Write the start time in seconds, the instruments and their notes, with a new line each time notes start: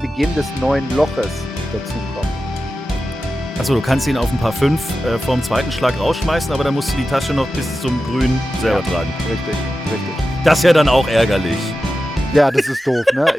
Already playing: picked electric bass E1, ambient pad E3 C4 F#4, clean electric guitar A3 D4 F#4, felt piano D5, electric slide guitar A5
0.23 picked electric bass E1, clean electric guitar E3, ambient pad E3 D4 G4, overdriven electric guitar E3 G3, felt piano E5, electric slide guitar G5, kick, snare, crash
0.31 overdriven electric guitar E3 G3
0.38 overdriven electric guitar E3 G3
0.46 overdriven electric guitar E3 G3
0.54 picked electric bass E1, overdriven electric guitar E3 G3, clean electric guitar D4, ride
0.62 overdriven electric guitar E3 G3
0.69 overdriven electric guitar E3 G3
0.77 overdriven electric guitar E3 G3
0.83 overdriven electric guitar E3 G3
0.89 picked electric bass E1, overdriven electric guitar E3 G3, clean electric guitar B4, electric slide guitar D5, felt piano F#5, snare, ride
1.00 overdriven electric guitar E3 G3
1.07 overdriven electric guitar E3 G3
1.14 overdriven electric guitar E3 G3
1.22 picked electric bass E1, overdriven electric guitar E3 G3, clean electric guitar E4, electric slide guitar D5, felt piano E5, ride
1.30 overdriven electric guitar E3 G3
1.37 overdriven electric guitar E3 G3
1.46 overdriven electric guitar E3 G3
1.53 picked electric bass E1, overdriven electric guitar E3 G3, clean electric guitar B4, snare, ride
1.60 overdriven electric guitar E3 G3
1.68 overdriven electric guitar E3 G3
1.76 overdriven electric guitar E3 G3
1.84 overdriven electric guitar E3 G3
1.89 picked electric bass B1, overdriven electric guitar E3 G3, clean electric guitar E4, felt piano D5, electric slide guitar A5, ride
1.98 overdriven electric guitar E3 G3
2.06 overdriven electric guitar E3 G3
2.14 overdriven electric guitar E3 G3
2.22 picked electric bass E1, clean electric guitar E3, overdriven electric guitar E3 G3, felt piano E5, electric slide guitar G5, kick, snare, ride
2.31 overdriven electric guitar E3 G3
2.38 overdriven electric guitar E3 G3
2.46 overdriven electric guitar E3 G3
2.53 overdriven electric guitar E3 G3, clean electric guitar D4, ride
2.61 overdriven electric guitar E3 G3
2.68 overdriven electric guitar E3 G3
2.76 overdriven electric guitar E3 G3
2.84 overdriven electric guitar E3 G3
2.89 picked electric bass E1, overdriven electric guitar E3 G3, clean electric guitar B4, electric slide guitar E5, felt piano F#5, kick, snare, ride
2.98 overdriven electric guitar E3 G3
3.07 overdriven electric guitar E3 G3
3.14 overdriven electric guitar E3 G3
3.22 picked electric bass E1, overdriven electric guitar E3 G3, clean electric guitar E4, felt piano E5, electric slide guitar E5, ride
3.29 overdriven electric guitar E3 G3
3.38 overdriven electric guitar E3 G3
3.44 overdriven electric guitar E3 G3
3.52 overdriven electric guitar E3 G3, clean electric guitar B4, snare, ride
3.57 picked electric bass D2, overdriven electric guitar E3 G3
3.68 overdriven electric guitar E3 G3
3.75 overdriven electric guitar E3 G3
3.83 overdriven electric guitar E3 G3
3.89 picked electric bass E1, overdriven electric guitar E3 G3, clean electric guitar E4, felt piano D5, electric slide guitar A5, ride
3.99 overdriven electric guitar E3 G3
4.06 overdriven electric guitar E3 G3
4.13 overdriven electric guitar E3 G3
4.22 picked electric bass E1, clean electric guitar E3, overdriven electric guitar E3 G3, ambient pad E4, felt piano E5, electric slide guitar G5, kick, snare, ride
4.30 overdriven electric guitar E3 G3
4.38 overdriven electric guitar E3 G3
4.45 overdriven electric guitar E3 G3
4.53 overdriven electric guitar E3 G3, clean electric guitar D4, ride
4.57 picked electric bass E1, overdriven electric guitar E3
4.62 overdriven electric guitar G3
4.69 overdriven electric guitar E3 G3
4.76 overdriven electric guitar E3 G3
4.84 overdriven electric guitar E3 G3
4.88 picked electric bass E1, overdriven electric guitar E3 G3, clean electric guitar B4, electric slide guitar E5, felt piano F#5, snare, ride
4.98 overdriven electric guitar E3 G3
5.07 overdriven electric guitar E3 G3
5.13 overdriven electric guitar E3 G3
5.21 picked electric bass E1, overdriven electric guitar E3 G3, clean electric guitar E4, felt piano E5, electric slide guitar E5, ride
5.29 overdriven electric guitar E3 G3
5.36 overdriven electric guitar E3 G3
5.44 overdriven electric guitar E3 G3
5.52 picked electric bass E1, overdriven electric guitar E3 G3, clean electric guitar B4, snare, ride
5.60 overdriven electric guitar E3 G3
5.68 overdriven electric guitar E3 G3
5.74 overdriven electric guitar E3 G3
5.82 overdriven electric guitar E3 G3
5.88 picked electric bass B1, overdriven electric guitar E3 G3, clean electric guitar E4, felt piano D5, electric slide guitar A5, ride
5.98 overdriven electric guitar E3 G3
6.05 overdriven electric guitar E3 G3
6.13 overdriven electric guitar E3 G3
6.21 picked electric bass E1, clean electric guitar E3, overdriven electric guitar E3 G3, felt piano E5, electric slide guitar G5, kick, snare, ride
6.30 overdriven electric guitar E3 G3
6.37 overdriven electric guitar E3 G3
6.45 overdriven electric guitar E3 G3
6.52 overdriven electric guitar E3 G3, clean electric guitar D4, ride
6.60 overdriven electric guitar E3 G3
6.68 overdriven electric guitar E3 G3
6.75 overdriven electric guitar E3 G3
6.82 overdriven electric guitar E3 G3
6.88 picked electric bass E1, overdriven electric guitar E3 G3, clean electric guitar B4, electric slide guitar E5, felt piano F#5, kick, snare, ride
6.98 overdriven electric guitar E3 G3
7.06 overdriven electric guitar E3 G3
7.13 overdriven electric guitar E3 G3
7.21 picked electric bass E1, overdriven electric guitar E3 G3, clean electric guitar E4, felt piano E5, electric slide guitar E5, ride
7.28 overdriven electric guitar E3 G3
7.36 overdriven electric guitar E3 G3
7.44 overdriven electric guitar E3 G3
7.52 picked electric bass D2, overdriven electric guitar E3 G3, clean electric guitar B4, snare, ride
7.59 overdriven electric guitar E3 G3
7.67 overdriven electric guitar E3 G3
7.75 overdriven electric guitar E3 G3
7.81 overdriven electric guitar E3 G3
7.87 picked electric bass D2, overdriven electric guitar E3 G3, clean electric guitar E4, felt piano D5, electric slide guitar B5, ride
7.97 overdriven electric guitar E3 G3
8.05 overdriven electric guitar E3 G3
8.12 overdriven electric guitar E3 G3
8.20 picked electric bass C2, clean electric guitar C3, overdriven electric guitar C3 E3 E4 G4, ambient pad C3 E4, felt piano E5, electric slide guitar G5, kick, snare, crash
8.29 overdriven electric guitar C3 E3 E4 G4
8.36 overdriven electric guitar C3 E3 E4 G4
8.44 overdriven electric guitar C3 E3 E4 G4
8.50 picked electric bass C2, overdriven electric guitar C3 E3 E4 G4, snare, ride
8.54 overdriven electric guitar E3 E4, clean electric guitar C4
8.59 overdriven electric guitar C3 G4
8.66 overdriven electric guitar C3 E3 E4 G4
8.73 overdriven electric guitar C3 E3 E4 G4
8.81 overdriven electric guitar C3 E3 E4 G4
8.87 picked electric bass C2, overdriven electric guitar C3 E3 E4, clean electric guitar B4, electric slide guitar E5, felt piano F#5, snare, ride
8.93 overdriven electric guitar C3 E3 G4
8.98 overdriven electric guitar E4 G4
9.04 overdriven electric guitar C3 E3 E4
9.08 overdriven electric guitar C3 E4 G4
9.13 overdriven electric guitar E3 G4
9.19 picked electric bass C2, overdriven electric guitar C3 E3 E4, clean electric guitar E4, electric slide guitar E5, felt piano E5, snare, ride
9.23 overdriven electric guitar C3 E4 G4
9.28 overdriven electric guitar E3 G4
9.32 overdriven electric guitar C3 E3 E4
9.38 overdriven electric guitar C3 E4 G4
9.44 overdriven electric guitar E3 G4
9.49 picked electric bass C2, overdriven electric guitar C3 E3 E4, snare, ride
9.54 overdriven electric guitar C3 E3 E4 G4, clean electric guitar B4
9.63 overdriven electric guitar C3 E3 E4 G4
9.71 overdriven electric guitar C3 E3 E4 G4
9.77 overdriven electric guitar C3 E3 E4 G4
9.86 picked electric bass G2, overdriven electric guitar C3 E3 E4 G4, clean electric guitar E4, felt piano D5, electric slide guitar A5, snare, ride
9.94 overdriven electric guitar C3 E3 E4 G4
10.01 overdriven electric guitar C3 E3 E4 G4
10.08 overdriven electric guitar C3 E3 E4 G4
10.18 picked electric bass C2, overdriven electric guitar C3 E3 E4 G4, clean electric guitar C3, felt piano E5, electric slide guitar G5, kick, snare
10.26 overdriven electric guitar C3 E3 E4 G4
10.34 overdriven electric guitar C3 E3 E4 G4
10.41 overdriven electric guitar C3 E3 E4 G4
10.49 overdriven electric guitar C3 E3 E4 G4, clean electric guitar C4, snare
10.57 overdriven electric guitar C3 E3 E4 G4
10.64 overdriven electric guitar C3 E3 E4 G4
10.72 overdriven electric guitar C3 E3 E4 G4
10.79 overdriven electric guitar C3 E3 E4 G4
10.84 picked electric bass C2, overdriven electric guitar C3 E4 G4, clean electric guitar B4, electric slide guitar E5, felt piano F#5, kick, snare
10.88 overdriven electric guitar E3
10.95 overdriven electric guitar C3 E3 E4 G4
11.01 overdriven electric guitar C3 E3 E4 G4
11.10 overdriven electric guitar C3 E3 E4 G4
11.16 picked electric bass C2, overdriven electric guitar C3 E3 E4 G4, clean electric guitar E4, electric slide guitar E5, felt piano E5, snare
11.24 overdriven electric guitar C3 E3 E4 G4
11.33 overdriven electric guitar C3 E3 E4 G4
11.40 overdriven electric guitar C3 E3 E4 G4
11.48 picked electric bass A2, overdriven electric guitar C3 E3 E4 G4, clean electric guitar B4, snare
11.56 overdriven electric guitar C3 E3 E4 G4
11.62 overdriven electric guitar C3 E3 E4 G4
11.70 overdriven electric guitar C3 E3 E4 G4
11.79 overdriven electric guitar C3 E3 E4 G4
11.83 picked electric bass C2, overdriven electric guitar C3 E3 E4 G4, clean electric guitar E4, felt piano D5, electric slide guitar B5, snare
11.94 overdriven electric guitar C3 E3 E4 G4
12.02 overdriven electric guitar C3 E3 E4 G4
12.09 overdriven electric guitar C3 E3 E4 G4
12.16 picked electric bass D2, overdriven electric guitar D3 A3 D4 A4, clean electric guitar D3, felt piano E5, electric slide guitar A5, kick, snare
12.24 overdriven electric guitar D3 A3 D4 A4
12.31 overdriven electric guitar D3 A3 D4 A4, snare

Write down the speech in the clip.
Beginn des neuen Loches dazukommen. Achso, du kannst ihn auf ein paar fünf äh, vorm zweiten Schlag rausschmeißen, aber dann musst du die Tasche noch bis zum Grün selber ja, tragen. Richtig, richtig. Das ist ja dann auch ärgerlich. Ja, das ist doof, ne?